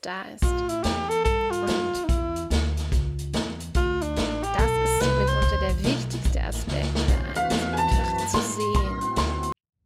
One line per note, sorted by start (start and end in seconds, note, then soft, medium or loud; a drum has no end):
0.42 0.83 A2 medium
0.42 0.70 F4 medium
0.42 kick loud
0.42 closed hi-hat medium
0.69 0.85 E4 medium
0.69 closed hi-hat medium
0.83 1.24 E2 medium
0.83 1.11 G4 medium
0.83 snare medium
0.83 closed hi-hat medium
1.09 1.24 A4 medium
1.09 closed hi-hat medium
1.24 1.66 G2 medium
1.24 1.52 A4 medium
1.24 kick medium
1.24 closed hi-hat medium
1.51 2.06 F4 medium
1.51 closed hi-hat medium
1.67 1.92 F#2 medium
1.67 snare medium
1.67 closed hi-hat medium
1.94 muted upright bass stroke soft
1.94 closed hi-hat medium
2.04 2.10 D#4 medium
2.08 2.49 E2 medium
2.08 2.50 E4 medium
2.08 kick loud
2.08 closed hi-hat medium
2.36 closed hi-hat medium
2.50 2.91 D2 medium
2.50 snare medium
2.50 closed hi-hat medium
2.77 snare soft
2.77 closed hi-hat medium
2.92 3.33 C#2 medium
2.92 kick medium
2.92 snare soft
2.92 closed hi-hat medium
3.19 closed hi-hat medium
3.33 3.74 E2 medium
3.33 snare loud
3.33 closed hi-hat medium
3.60 closed hi-hat medium
3.75 4.16 D2 medium
3.75 4.03 F4 medium
3.75 kick loud
3.75 closed hi-hat medium
4.01 4.45 D4 medium
4.01 closed hi-hat medium
4.16 4.58 A1 medium
4.16 snare medium
4.16 closed hi-hat medium
4.43 4.61 G4 medium
4.43 closed hi-hat medium
4.59 4.99 B1 medium
4.59 5.02 A4 loud
4.59 kick medium
4.59 closed hi-hat medium
4.86 closed hi-hat medium
5.00 5.41 C2 medium
5.00 5.30 B4 medium
5.00 snare medium
5.00 closed hi-hat medium
5.27 5.70 C5 medium
5.27 closed hi-hat medium
5.42 5.83 D2 medium
5.42 kick loud
5.42 closed hi-hat medium
5.69 kick medium
5.69 closed hi-hat medium
5.84 6.24 B1 medium
5.84 snare medium
5.84 closed hi-hat medium
6.10 snare soft
6.10 closed hi-hat soft
6.25 6.66 A1 medium
6.25 kick loud
6.25 closed hi-hat medium
6.52 snare soft
6.52 closed hi-hat medium
6.67 7.08 C#2 medium
6.67 snare soft
6.81 snare soft
6.95 snare medium
7.08 7.49 D2 medium
7.08 7.32 C#4 soft
7.08 7.33 F4 soft
7.08 7.33 G4 soft
7.08 7.33 C5 medium
7.08 kick loud
7.08 closed hi-hat medium
7.34 8.24 E3 soft
7.34 8.24 C4 medium
7.34 8.25 F#4 medium
7.34 8.25 B4 medium
7.34 7.76 F5 loud
7.34 closed hi-hat medium
7.50 7.91 E2 medium
7.50 snare loud
7.50 closed hi-hat medium
7.73 7.75 G#5 medium
7.73 closed hi-hat medium
7.78 8.32 A5 medium
7.91 8.32 F#2 medium
7.91 kick loud
7.91 snare soft
7.91 closed hi-hat medium
8.18 snare soft
8.18 closed hi-hat medium
8.33 8.74 G#2 medium
8.33 8.74 C6 medium
8.33 snare loud
8.33 closed hi-hat medium
8.60 closed hi-hat medium
8.74 9.15 A2 medium
8.74 8.99 B3 medium
8.74 8.99 D#4 soft
8.74 8.99 F4 soft
8.74 9.00 A#4 medium
8.74 9.16 C6 medium
8.74 kick loud
8.74 closed hi-hat medium
9.01 9.52 B3 medium
9.01 9.52 C4 medium
9.01 9.52 E4 medium
9.01 9.52 F#4 medium
9.01 closed hi-hat medium
9.16 9.52 D2 medium
9.16 9.52 C6 medium
9.16 snare loud
9.16 closed hi-hat medium
9.43 closed hi-hat medium